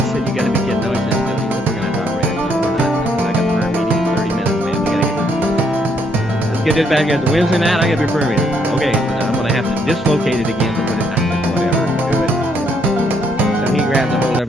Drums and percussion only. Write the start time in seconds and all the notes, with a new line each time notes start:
0.00 pandeiro
0.14 pandeiro
0.27 pandeiro
0.39 pandeiro
0.55 pandeiro
0.71 pandeiro
0.82 pandeiro
0.95 pandeiro
1.11 pandeiro
1.26 pandeiro
1.38 pandeiro
1.51 pandeiro
1.66 pandeiro
1.82 pandeiro
1.94 pandeiro
2.07 pandeiro
2.23 pandeiro
2.38 pandeiro
2.50 pandeiro
2.63 pandeiro
2.80 pandeiro
2.94 pandeiro
3.06 pandeiro
3.19 pandeiro
3.34 pandeiro
3.49 pandeiro
3.61 pandeiro
3.74 pandeiro
3.90 pandeiro
4.05 pandeiro
4.17 pandeiro
4.30 pandeiro
4.46 pandeiro
4.61 pandeiro
4.73 pandeiro
4.86 pandeiro
5.02 pandeiro
5.17 pandeiro
5.29 pandeiro
5.42 pandeiro
5.58 pandeiro
5.73 pandeiro
5.85 pandeiro
5.98 pandeiro
6.14 pandeiro
6.29 pandeiro
6.41 pandeiro
6.55 pandeiro
6.70 pandeiro
6.85 pandeiro
6.97 pandeiro
7.10 pandeiro
7.26 pandeiro
7.41 pandeiro
7.52 pandeiro
7.65 pandeiro
7.82 pandeiro
7.97 pandeiro
8.08 pandeiro
8.21 pandeiro
8.37 pandeiro
8.52 pandeiro
8.65 pandeiro
8.77 pandeiro
8.94 pandeiro
9.09 pandeiro
9.21 pandeiro
9.34 pandeiro
9.49 pandeiro
9.65 pandeiro
9.77 pandeiro
9.89 pandeiro
10.06 pandeiro
10.20 pandeiro
10.32 pandeiro
10.45 pandeiro
10.60 pandeiro
10.75 pandeiro
10.87 pandeiro
11.00 pandeiro
11.17 pandeiro
11.32 pandeiro
11.44 pandeiro
11.57 pandeiro
11.72 pandeiro
11.87 pandeiro
11.99 pandeiro
12.13 pandeiro
12.28 pandeiro
12.43 pandeiro
12.55 pandeiro
12.68 pandeiro
12.84 pandeiro
12.99 pandeiro
13.11 pandeiro
13.23 pandeiro
13.39 pandeiro
13.54 pandeiro
13.66 pandeiro
13.79 pandeiro
13.95 pandeiro
14.09 pandeiro
14.22 pandeiro
14.35 pandeiro